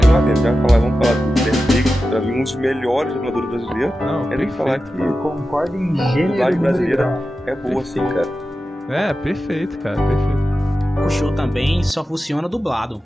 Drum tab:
HH |x-x-x-------|------------|------------|------------|
SD |------o-oooo|------------|------------|------------|
BD |o---o-------|------------|------------|------------|

HH |------------|------------|
SD |------------|------------|
BD |------------|------------|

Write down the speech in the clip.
continuar dentro. Já falar, vamos falar do Guilherme Briggs, pra mim um dos melhores dubladores brasileiros. Não, É nem perfeito, falar cara. que Concordo em gênero dublagem brasileira é boa assim, Perfeito. cara. É, perfeito, cara, perfeito. O show também só funciona dublado.